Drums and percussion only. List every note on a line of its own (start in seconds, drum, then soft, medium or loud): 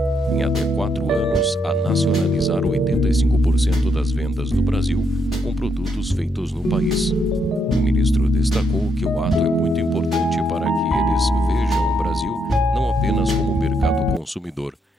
0.55 snare soft
0.55 hi-hat pedal medium
1.35 brush sweep soft
1.35 snare soft
2.14 snare soft
2.14 hi-hat pedal soft
2.93 brush sweep soft
3.72 snare soft
3.72 hi-hat pedal soft
4.52 brush sweep soft
5.32 snare soft
5.32 hi-hat pedal soft
5.85 snare soft
6.12 brush sweep soft
6.91 snare soft
6.91 hi-hat pedal medium
7.71 brush sweep soft
7.71 snare soft
8.51 snare soft
8.51 hi-hat pedal soft
9.31 brush sweep soft
9.31 snare soft
10.11 snare soft
10.11 hi-hat pedal soft
10.91 brush sweep soft
11.71 snare soft
11.71 hi-hat pedal soft
12.51 brush sweep soft
12.51 snare soft
13.28 snare soft
13.28 hi-hat pedal soft
14.08 brush sweep soft